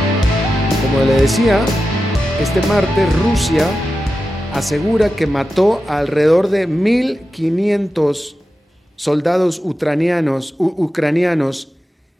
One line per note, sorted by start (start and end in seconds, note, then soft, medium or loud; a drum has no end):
0.00 0.21 G2 medium
0.00 0.21 A2 medium
0.00 0.23 E3 medium
0.00 0.24 E3 medium
0.00 0.22 A3 medium
0.00 0.23 C4 medium
0.00 0.24 C4 medium
0.00 0.25 E4 medium
0.00 0.26 E4 medium
0.00 2.11 G4 medium
0.00 0.25 A4 medium
0.00 0.25 A4 loud
0.00 0.23 D5 medium
0.00 4.03 E5 medium
0.00 2.11 A5 medium
0.00 2.11 C6 medium
0.21 0.44 A1 loud
0.21 1.89 A2 medium
0.21 0.95 A2 loud
0.21 0.70 E3 loud
0.21 1.90 E3 loud
0.21 0.70 A3 loud
0.21 0.71 C4 loud
0.21 0.45 E5 loud
0.21 kick loud
0.21 crash medium
0.25 1.89 A3 loud
0.25 0.72 E4 loud
0.25 0.73 E4 loud
0.25 0.73 A4 loud
0.44 1.17 G5 loud
0.48 0.69 G1 loud
0.70 0.93 A1 medium
0.70 1.19 E3 medium
0.70 1.18 A3 medium
0.70 1.20 C4 medium
0.70 1.19 C4 medium
0.70 1.21 E4 medium
0.70 1.20 E4 medium
0.70 1.22 A4 loud
0.70 snare loud
0.70 tambourine loud
0.70 crash medium
0.74 1.21 A4 medium
0.97 1.17 A1 medium
1.19 1.40 A2 medium
1.19 1.67 A2 loud
1.19 1.66 E3 loud
1.19 1.66 A3 medium
1.19 1.46 C4 loud
1.19 1.46 C4 medium
1.19 1.44 E4 loud
1.19 1.44 E4 medium
1.19 1.43 A4 loud
1.19 kick loud
1.19 crash medium
1.23 1.42 A4 medium
1.44 1.65 A1 loud
1.44 1.68 C4 medium
1.44 1.67 C4 medium
1.44 1.69 E4 medium
1.44 1.68 E4 medium
1.44 1.70 A4 medium
1.44 1.69 A4 medium
1.67 1.90 A1 medium
1.67 2.14 E3 medium
1.67 2.14 A3 medium
1.67 2.14 C4 medium
1.67 2.15 C4 medium
1.67 2.15 E4 medium
1.67 2.15 A4 loud
1.67 snare loud
1.67 tambourine loud
1.67 crash medium
1.71 2.16 A4 medium
1.90 2.17 G2 medium
1.90 2.15 A2 medium
1.90 2.14 E3 medium
1.90 2.13 A3 medium
2.14 2.36 E1 loud
2.14 3.81 E2 medium
2.14 2.87 E2 medium
2.14 3.82 B2 loud
2.14 2.87 B2 loud
2.14 2.87 E3 medium
2.14 2.61 E3 loud
2.14 3.80 E3 medium
2.14 2.87 G#3 medium
2.14 2.62 B3 medium
2.14 2.63 B3 loud
2.14 2.63 E4 loud
2.14 4.06 G#4 medium
2.14 2.41 D5 loud
2.14 4.06 B5 medium
2.14 5.96 D6 medium
2.14 kick loud
2.14 crash medium
2.18 2.64 D4 loud
2.18 2.64 G#4 loud
2.18 2.65 G#4 loud
2.18 2.65 D5 loud
2.39 2.60 B1 medium
2.39 2.86 E5 medium
2.62 2.84 E1 loud
2.62 3.10 E3 medium
2.62 3.11 B3 medium
2.62 3.11 D4 medium
2.62 3.12 E4 medium
2.62 3.12 G#4 medium
2.62 3.13 D5 medium
2.62 snare loud
2.62 tambourine medium
2.62 crash medium
2.87 3.08 G#1 medium
2.87 3.12 A5 loud
3.09 3.58 E2 medium
3.09 3.32 E2 medium
3.09 3.59 B2 medium
3.09 3.59 E3 loud
3.09 3.36 E3 medium
3.09 3.59 G#3 loud
3.09 3.35 B3 medium
3.09 3.37 B3 loud
3.09 3.34 D4 loud
3.09 3.36 E4 loud
3.09 3.33 G#4 medium
3.09 3.58 G#5 loud
3.09 kick loud
3.09 crash medium
3.13 3.35 G#4 loud
3.13 3.34 D5 loud
3.34 3.56 E1 medium
3.34 3.56 E3 medium
3.34 3.58 B3 medium
3.34 3.59 D4 medium
3.34 3.59 E4 medium
3.34 3.60 G#4 medium
3.34 3.61 D5 medium
3.34 kick medium
3.38 3.57 B3 medium
3.58 3.80 E1 loud
3.58 4.05 E3 medium
3.58 4.05 B3 medium
3.58 4.06 D4 medium
3.58 4.06 E4 medium
3.58 4.07 G#4 medium
3.58 3.81 G#5 loud
3.58 snare loud
3.58 tambourine loud
3.58 crash medium
3.62 4.07 D5 medium
3.82 4.04 D2 medium
3.82 4.06 E2 medium
3.82 4.06 B2 medium
3.82 4.05 E3 medium
3.82 5.23 G5 loud
4.05 4.28 G1 loud
4.05 4.78 G2 medium
4.05 5.73 G2 medium
4.05 4.79 D3 loud
4.05 5.74 D3 loud
4.05 4.52 F3 loud
4.05 5.03 G3 medium
4.05 4.54 G3 loud
4.05 4.54 B3 loud
4.05 4.54 D4 medium
4.05 4.56 F4 loud
4.05 7.88 G4 medium
4.05 4.56 G4 loud
4.05 5.97 F5 medium
4.05 5.98 B5 medium
4.05 kick loud
4.05 crash medium
4.10 5.74 G3 loud
4.10 4.57 B4 loud
4.10 4.58 D5 loud
4.30 4.52 F1 loud
4.53 4.76 G1 loud
4.53 5.01 F3 medium
4.53 5.03 G3 medium
4.53 5.02 B3 medium
4.53 5.03 D4 medium
4.53 5.04 F4 medium
4.53 5.04 G4 medium
4.53 snare loud
4.53 tambourine loud
4.53 crash medium
4.58 5.04 B4 medium
4.58 5.05 D5 medium
4.79 5.00 G1 medium
5.01 5.50 G2 medium
5.01 5.23 G2 medium
5.01 5.50 D3 medium
5.01 5.27 F3 medium
5.01 5.27 G3 loud
5.01 5.55 G3 loud
5.01 5.25 B3 medium
5.01 5.50 D4 loud
5.01 5.28 F4 loud
5.01 5.25 G4 loud
5.01 kick loud
5.01 crash medium
5.06 5.27 B4 loud
5.06 5.25 D5 loud
5.25 5.47 G1 loud
5.25 5.47 F3 medium
5.25 5.50 G3 medium
5.25 5.50 B3 medium
5.25 5.51 G4 medium
5.25 5.52 B4 medium
5.25 5.53 D5 medium
5.25 kick medium
5.30 5.51 F4 medium
5.48 5.72 G1 medium
5.48 5.96 F3 medium
5.48 5.99 G3 medium
5.48 5.98 B3 medium
5.48 5.98 D4 medium
5.48 5.98 F4 medium
5.48 6.00 G4 medium
5.48 snare loud
5.48 tambourine loud
5.48 crash medium
5.53 5.99 B4 medium
5.53 5.99 D5 medium
5.74 5.97 B1 medium
5.74 5.99 G2 medium
5.74 5.98 D3 medium
5.74 6.00 G3 medium
5.97 6.19 A1 loud
5.97 6.70 A2 loud
5.97 7.65 A2 medium
5.97 6.44 E3 loud
5.97 7.67 E3 loud
5.97 6.46 A3 medium
5.97 6.46 C4 loud
5.97 6.47 C4 loud
5.97 6.46 E4 loud
5.97 6.48 E4 medium
5.97 6.48 A4 loud
5.97 6.25 D5 loud
5.97 7.90 E5 medium
5.97 9.80 G5 medium
5.97 7.90 A5 medium
5.97 kick loud
5.97 crash medium
6.02 7.64 A3 loud
6.02 6.49 A4 loud
6.24 6.45 E1 loud
6.24 6.49 E5 loud
6.45 6.69 A1 medium
6.45 6.93 E3 medium
6.45 6.94 A3 medium
6.45 6.95 C4 medium
6.45 6.96 C4 medium
6.45 6.95 E4 medium
6.45 6.96 E4 medium
6.45 6.73 F5 loud
6.45 snare loud
6.45 tambourine medium
6.45 crash medium
6.49 6.96 A4 medium
6.49 6.97 A4 medium
6.71 6.93 C2 loud
6.71 6.95 G5 loud
6.93 7.42 A2 medium
6.93 7.16 A2 loud
6.93 7.40 E3 medium
6.93 7.42 A3 loud
6.93 7.21 C4 medium
6.93 7.23 C4 loud
6.93 7.18 E4 loud
6.93 7.16 A4 loud
6.93 7.18 E5 loud
6.93 kick loud
6.93 crash medium
6.98 7.20 E4 loud
6.98 7.18 A4 loud
7.18 7.40 A1 loud
7.18 7.42 C4 medium
7.18 7.43 E4 medium
7.18 7.45 E4 medium
7.18 7.44 A4 medium
7.18 7.45 A4 medium
7.18 7.46 E5 loud
7.18 kick medium
7.23 7.45 C4 medium
7.41 7.65 A1 medium
7.41 7.89 E3 medium
7.41 7.90 A3 medium
7.41 7.92 C4 medium
7.41 7.90 E4 medium
7.41 7.91 A4 medium
7.41 7.94 D5 loud
7.41 snare loud
7.41 tambourine loud
7.41 crash medium
7.46 7.91 E4 medium
7.46 7.92 A4 medium
7.66 7.89 G2 medium
7.66 7.90 E3 medium
7.66 7.89 A3 medium
7.70 7.91 A2 medium
7.90 8.12 G1 loud
7.90 8.63 G2 medium
7.90 9.58 G2 medium
7.90 8.63 D3 loud
7.90 9.59 D3 loud
7.90 8.37 F3 loud
7.90 8.38 G3 medium
7.90 8.38 G3 loud
7.90 9.58 G3 loud
7.90 8.39 B3 loud
7.90 8.40 D4 loud
7.90 8.41 F4 loud
7.90 9.82 G4 medium
7.90 8.40 G4 loud
7.90 9.36 C5 loud
7.90 9.82 D5 medium
7.90 9.82 F5 medium
7.90 kick loud
7.90 crash medium
7.94 8.42 B4 loud
8.16 8.37 F1 medium
8.38 8.61 G1 loud
8.38 8.86 F3 medium
8.38 8.87 G3 medium
8.38 8.86 G3 medium
8.38 8.88 B3 medium
8.38 8.87 D4 medium
8.38 8.88 F4 medium
8.38 8.88 G4 medium
8.38 snare loud
8.38 tambourine medium
8.38 crash medium
8.43 8.89 B4 medium
8.65 8.86 G1 medium
8.86 9.35 G2 medium
8.86 9.09 G2 medium
8.86 9.36 D3 medium
8.86 9.13 F3 medium
8.86 9.34 G3 loud
8.86 9.11 G3 loud
8.86 9.10 B3 loud
8.86 9.13 D4 loud
8.86 9.11 F4 loud
8.86 9.09 G4 loud
8.86 kick loud
8.86 crash medium
8.90 9.10 B4 loud
9.10 9.33 G1 loud
9.10 9.33 F3 medium
9.10 9.34 G3 medium
9.10 9.35 B3 medium
9.10 9.36 F4 medium
9.10 9.36 G4 medium
9.10 9.37 B4 medium
9.15 9.35 D4 medium
9.34 9.57 G1 loud
9.34 9.82 F3 medium
9.34 9.82 G3 medium
9.34 9.83 B3 medium
9.34 9.83 D4 loud
9.34 9.83 F4 medium
9.34 9.83 G4 medium
9.34 snare loud
9.34 tambourine loud
9.34 crash medium
9.38 9.84 B4 medium
9.59 9.81 F2 medium
9.59 9.84 G2 medium
9.59 9.83 D3 medium
9.59 9.82 G3 medium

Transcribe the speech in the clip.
Como le decía, este martes Rusia asegura que mató alrededor de 1.500 soldados ucranianos, ucranianos